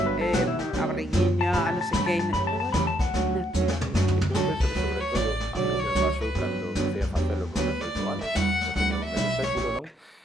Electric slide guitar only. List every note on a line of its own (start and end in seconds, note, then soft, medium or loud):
0.06 0.20 B4 loud
0.21 0.34 A4 loud
0.34 0.47 F#4 loud
0.47 0.60 E4 medium
0.60 0.81 G4 loud
1.41 1.53 A5 loud
1.54 1.66 B5 medium
1.67 1.80 A5 loud
1.81 1.92 A5 loud
1.93 2.06 B5 loud
2.06 2.18 A5 loud
2.19 2.32 A5 medium
2.33 2.46 B5 medium
2.47 2.59 A5 loud
2.60 2.72 A5 loud
2.72 2.86 B5 medium
2.87 3.00 A5 loud
3.00 3.78 F#5 loud